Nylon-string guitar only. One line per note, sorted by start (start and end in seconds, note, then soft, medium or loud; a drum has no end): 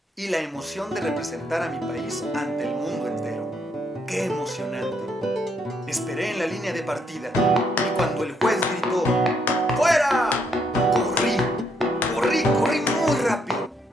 0.55 2.25 E2 medium
0.91 1.01 F#4 medium
1.02 1.08 E4 medium
1.07 1.15 D4 medium
1.16 2.22 E3 soft
1.16 1.60 E4 medium
1.39 1.81 B2 soft
1.60 1.81 F#4 medium
1.82 2.03 B2 soft
1.82 1.96 E4 medium
1.97 2.10 E4 medium
2.03 2.25 C3 soft
2.10 2.21 F#4 medium
2.22 3.52 D3 medium
2.22 2.34 E4 medium
2.34 2.63 D4 medium
2.47 2.87 G3 soft
2.64 2.92 C4 medium
2.88 3.31 G3 soft
2.92 3.49 B3 medium
3.10 3.95 A2 soft
3.32 4.57 G3 soft
3.52 3.73 E3 soft
3.74 3.95 D3 soft
3.95 4.78 C3 medium
4.20 4.29 B4 medium
4.30 4.49 A4 medium
4.49 4.82 B4 medium
4.58 5.20 G3 soft
4.79 5.62 C3 soft
4.79 4.91 C5 medium
4.92 5.08 B4 medium
5.01 5.47 E4 soft
5.08 5.22 A4 medium
5.21 5.62 G3 soft
5.21 5.36 B4 medium
5.36 5.47 A4 medium
5.47 5.57 G4 medium
5.58 5.70 F#4 medium
5.65 6.29 B2 medium
5.70 5.82 G4 medium
5.82 5.96 F#4 medium
5.87 6.27 D#3 soft
5.96 6.92 E4 medium
6.08 6.70 B3 soft
6.29 6.91 D#3 soft
6.50 6.93 B2 soft
6.71 7.14 B3 soft
6.92 7.33 D#3 soft
7.15 7.35 B3 soft
7.34 7.55 E2 medium
7.34 7.56 B2 medium
7.34 7.56 E3 medium
7.34 7.56 G3 medium
7.34 7.55 B3 medium
7.34 7.54 F#4 medium
7.55 7.76 E3 soft
7.55 7.76 G3 soft
7.55 7.77 B3 medium
7.55 7.76 F#4 soft
7.77 8.19 E3 medium
7.77 8.19 G3 medium
7.77 8.19 B3 medium
7.77 8.19 F#4 medium
8.19 muted nylon-string guitar stroke medium
8.41 8.84 E3 soft
8.41 8.84 G3 soft
8.41 8.83 B3 medium
8.41 8.82 F#4 medium
8.84 9.05 E3 soft
8.84 9.05 G3 soft
8.84 9.05 B3 soft
8.84 9.04 F#4 soft
9.06 9.26 B2 medium
9.06 9.26 F#3 medium
9.06 9.26 B3 medium
9.06 9.26 D#4 medium
9.06 9.25 F#4 medium
9.27 9.47 B3 soft
9.27 9.47 D#4 medium
9.27 9.47 F#4 soft
9.47 9.89 F#3 medium
9.47 9.89 B3 medium
9.47 9.90 D#4 medium
9.47 9.90 F#4 medium
9.90 muted nylon-string guitar stroke medium
10.11 10.53 B3 soft
10.11 10.53 D#4 medium
10.11 10.52 F#4 medium
10.53 10.74 B3 soft
10.53 10.74 D#4 soft
10.53 10.74 F#4 medium
10.74 10.95 E2 medium
10.74 10.95 B2 medium
10.74 10.95 E3 medium
10.74 10.95 G3 medium
10.74 10.95 B3 medium
10.74 10.94 F#4 medium
10.96 11.16 E3 soft
10.96 11.17 G3 soft
10.96 11.16 B3 medium
10.96 11.16 F#4 medium
11.17 11.37 E3 medium
11.17 11.38 G3 medium
11.17 11.37 B3 medium
11.17 11.36 F#4 medium
11.37 11.58 E3 soft
11.37 11.58 G3 soft
11.37 11.58 B3 medium
11.37 11.58 F#4 medium
11.58 muted nylon-string guitar stroke medium
11.80 12.23 E3 soft
11.80 12.23 G3 soft
11.80 12.22 B3 soft
11.80 12.21 F#4 medium
12.22 12.44 E3 soft
12.22 12.44 G3 soft
12.22 12.44 B3 medium
12.22 12.43 F#4 medium
12.43 12.64 G2 medium
12.43 12.64 A2 medium
12.43 12.65 D3 medium
12.43 12.64 G3 medium
12.43 12.64 B3 medium
12.43 12.63 G4 medium
12.64 12.85 D3 soft
12.64 12.86 G3 soft
12.64 12.86 B3 medium
12.64 12.85 G4 medium
12.86 13.07 D3 medium
12.86 13.07 G3 medium
12.86 13.07 B3 medium
12.86 13.06 G4 medium
13.07 13.27 D3 soft
13.07 13.28 G3 soft
13.07 13.28 B3 medium
13.07 13.28 G4 medium
13.29 muted nylon-string guitar stroke medium
13.50 13.67 D3 soft
13.50 13.67 G3 soft
13.50 13.67 B3 medium
13.50 13.67 G4 medium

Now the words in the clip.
y la emoción de representar a mi país ante el mundo entero. ¡Qué emocionante! Esperé en la línea de partida y cuando el juez gritó ¡Fuera! Corrí, corrí, corrí muy rápido.